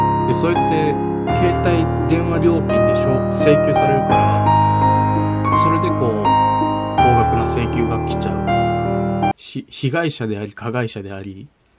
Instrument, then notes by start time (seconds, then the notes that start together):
grand piano
Already playing: C#2 G#2 C#3 F3 F5 G#5 A#5
0.19 F3
0.55 C#3 G#5
0.92 F3
1.27 D#1 D#2 F5
1.65 A#2
1.99 D#3
2.33 G3
2.69 A#2 D#5
3.05 G3
3.40 D#3 D#5
3.75 G3 G5
4.09 G#1 G#2 G#5
4.45 D#3 A#5
4.81 C4 A#5
5.16 D#4
5.45 C#6
5.52 D#3 C6
5.89 D#4
6.25 C4 A#5
6.61 D#4
6.97 D#1 D#2 G5
7.34 A#2
7.73 D#3
8.10 G3
8.47 A#2 F5
8.85 G3
9.22 D#3 G5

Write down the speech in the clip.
でそれって携帯電話料金で請求されるからそれでこう高額な請求が来ちゃう。被害者であり加害者であり